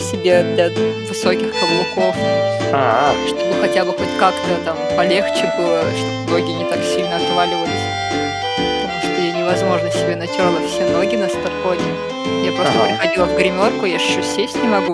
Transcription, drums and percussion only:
0.14 ride
0.30 ride
0.76 snare, hi-hat pedal, ride
1.22 ride
1.68 snare, hi-hat pedal
1.83 high tom
1.98 mid tom
2.14 kick, crash
2.60 snare, hi-hat pedal, ride
2.91 ride
3.06 ride
3.52 snare, hi-hat pedal, ride
3.83 ride
3.98 ride
4.44 snare, hi-hat pedal, ride
4.90 ride
5.35 snare, hi-hat pedal, ride
5.82 ride
6.28 snare, hi-hat pedal, ride
6.73 ride
7.19 snare, hi-hat pedal, ride
7.65 ride
8.11 snare, hi-hat pedal, ride
8.42 ride
8.57 ride
9.03 snare, hi-hat pedal, ride
9.49 ride
9.95 snare, hi-hat pedal, ride
10.40 ride
10.87 snare, hi-hat pedal, ride
11.17 ride
11.33 ride
11.79 snare, hi-hat pedal, ride
12.10 ride
12.25 ride
12.70 snare, hi-hat pedal, ride
13.01 ride
13.16 ride
13.62 snare, hi-hat pedal, ride
14.08 ride
14.55 snare, hi-hat pedal, ride
14.85 ride

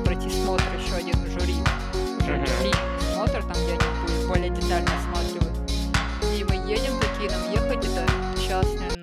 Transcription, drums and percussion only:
0.05 kick, closed hi-hat, tambourine
0.32 open hi-hat, tambourine
0.46 closed hi-hat, tambourine
0.59 kick, clap, closed hi-hat, tambourine
0.86 open hi-hat, tambourine
0.99 closed hi-hat, tambourine
1.12 kick, closed hi-hat, tambourine
1.26 closed hi-hat
1.39 open hi-hat, tambourine
1.53 closed hi-hat, tambourine
1.66 kick, clap, closed hi-hat, tambourine
1.79 closed hi-hat, tambourine
1.93 open hi-hat, tambourine
2.06 closed hi-hat, tambourine
2.20 kick, closed hi-hat, tambourine
2.46 open hi-hat, tambourine
2.60 closed hi-hat, tambourine
2.73 kick, clap, closed hi-hat, tambourine
3.00 open hi-hat, tambourine
3.13 closed hi-hat, tambourine
3.27 kick, closed hi-hat, tambourine
3.41 closed hi-hat
3.54 open hi-hat, tambourine
3.67 closed hi-hat, tambourine
3.80 kick, clap, closed hi-hat, tambourine
3.94 tambourine
4.07 open hi-hat, tambourine
4.21 closed hi-hat, tambourine
4.34 kick, closed hi-hat, tambourine
4.61 open hi-hat, tambourine
4.75 closed hi-hat, tambourine
4.88 kick, clap, closed hi-hat, tambourine
5.15 open hi-hat, tambourine
5.28 closed hi-hat, tambourine
5.41 kick, closed hi-hat, tambourine
5.54 closed hi-hat
5.68 open hi-hat, tambourine
5.82 closed hi-hat, tambourine
5.95 kick, clap, closed hi-hat, tambourine
6.09 tambourine
6.22 open hi-hat, tambourine
6.35 closed hi-hat, tambourine
6.48 kick, closed hi-hat, tambourine
6.75 open hi-hat, tambourine
6.88 closed hi-hat, tambourine
7.02 kick, clap, closed hi-hat, tambourine
7.29 open hi-hat, tambourine
7.42 closed hi-hat, tambourine
7.56 kick, closed hi-hat, tambourine
7.69 closed hi-hat
7.82 open hi-hat, tambourine
7.96 closed hi-hat, tambourine
8.09 kick, clap, closed hi-hat, tambourine
8.22 tambourine
8.36 open hi-hat, tambourine
8.49 closed hi-hat, tambourine
8.63 kick, closed hi-hat, tambourine
8.77 tambourine
8.89 open hi-hat, tambourine

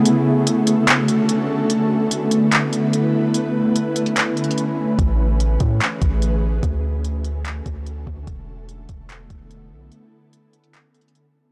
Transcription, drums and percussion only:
0.05 closed hi-hat
0.47 closed hi-hat
0.67 closed hi-hat
0.88 clap, closed hi-hat
1.08 closed hi-hat
1.29 closed hi-hat
1.70 closed hi-hat
2.11 closed hi-hat
2.31 closed hi-hat
2.52 clap, closed hi-hat
2.73 closed hi-hat
2.93 closed hi-hat
3.34 closed hi-hat
3.76 closed hi-hat
3.96 closed hi-hat, open hi-hat
4.06 closed hi-hat
4.16 clap, closed hi-hat
4.37 closed hi-hat
4.44 closed hi-hat
4.51 closed hi-hat
4.58 closed hi-hat
4.99 kick, closed hi-hat
5.40 closed hi-hat
5.60 kick, closed hi-hat
5.81 clap, closed hi-hat
6.02 kick, closed hi-hat
6.22 closed hi-hat
6.63 kick, closed hi-hat
7.04 closed hi-hat
7.24 closed hi-hat
7.45 clap, closed hi-hat
7.66 kick, closed hi-hat
7.86 closed hi-hat
8.07 kick
8.27 kick, closed hi-hat
8.69 closed hi-hat
8.89 kick, closed hi-hat
9.09 clap, closed hi-hat
9.30 kick, closed hi-hat
9.51 closed hi-hat
9.92 closed hi-hat
10.33 closed hi-hat
10.53 closed hi-hat, open hi-hat
10.64 closed hi-hat
10.74 clap, closed hi-hat
10.95 closed hi-hat
11.01 closed hi-hat
11.08 closed hi-hat
11.15 closed hi-hat

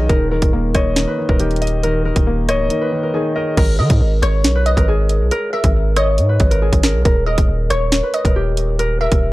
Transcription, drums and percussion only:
0.09 kick, closed hi-hat
0.42 kick, closed hi-hat
0.75 kick, cross-stick, closed hi-hat
0.96 snare, closed hi-hat
1.29 kick
1.40 closed hi-hat
1.51 closed hi-hat
1.56 closed hi-hat
1.62 closed hi-hat
1.67 closed hi-hat
1.83 closed hi-hat
2.16 kick, closed hi-hat
2.49 cross-stick, closed hi-hat
2.70 closed hi-hat
3.57 kick, closed hi-hat, crash
3.90 kick, closed hi-hat
4.23 cross-stick, closed hi-hat
4.44 snare, closed hi-hat
4.66 closed hi-hat
4.77 kick, closed hi-hat
5.09 closed hi-hat
5.31 closed hi-hat
5.64 kick, closed hi-hat
5.96 cross-stick, closed hi-hat
6.18 closed hi-hat
6.40 kick, closed hi-hat
6.51 closed hi-hat
6.73 kick, closed hi-hat
6.83 snare, closed hi-hat
7.05 kick, closed hi-hat
7.38 kick, closed hi-hat
7.70 cross-stick, closed hi-hat
7.92 snare, closed hi-hat
8.14 closed hi-hat
8.25 kick, closed hi-hat
8.57 closed hi-hat
8.79 closed hi-hat
9.12 kick, closed hi-hat

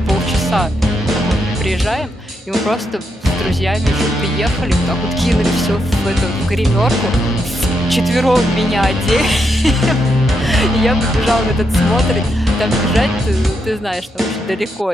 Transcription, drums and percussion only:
0.09 kick, closed hi-hat
0.22 closed hi-hat
0.34 kick, closed hi-hat
0.58 closed hi-hat
0.82 kick, closed hi-hat
1.07 snare, closed hi-hat
1.31 kick, closed hi-hat
1.55 closed hi-hat
1.68 closed hi-hat
1.80 kick, closed hi-hat
2.28 closed hi-hat
2.53 snare, closed hi-hat
3.01 closed hi-hat
3.26 kick, closed hi-hat
3.75 closed hi-hat
3.87 kick, closed hi-hat
3.99 snare, closed hi-hat
4.23 closed hi-hat
4.47 kick, closed hi-hat
4.71 kick, closed hi-hat
5.19 closed hi-hat
5.32 kick
5.44 snare, closed hi-hat
5.92 kick, closed hi-hat
6.05 closed hi-hat
6.17 kick, closed hi-hat
6.41 closed hi-hat
6.65 kick, closed hi-hat
6.90 snare, closed hi-hat
7.14 kick, closed hi-hat
7.37 closed hi-hat
7.50 snare, closed hi-hat
7.62 kick, closed hi-hat
8.11 closed hi-hat
8.35 snare, closed hi-hat
8.83 kick, closed hi-hat
9.08 kick, crash
9.57 closed hi-hat
9.69 kick, closed hi-hat
9.81 snare, closed hi-hat
10.05 closed hi-hat
10.29 kick, closed hi-hat
10.54 kick, closed hi-hat
11.01 closed hi-hat
11.14 kick
11.26 snare, closed hi-hat
11.74 kick, closed hi-hat
11.87 closed hi-hat
11.99 kick, closed hi-hat
12.24 closed hi-hat
12.47 kick, closed hi-hat
12.71 snare, closed hi-hat
12.95 kick, closed hi-hat
13.19 closed hi-hat
13.32 snare, closed hi-hat
13.44 kick, closed hi-hat
13.93 closed hi-hat
14.18 snare, closed hi-hat
14.66 closed hi-hat

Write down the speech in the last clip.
полчаса, как мы вот приезжаем, и мы просто с друзьями еще приехали, вот так вот кинули все в эту в гримерку, в четвером меня одели. И я побежала на этот смотр. Там бежать, ты, ты знаешь, там еще далеко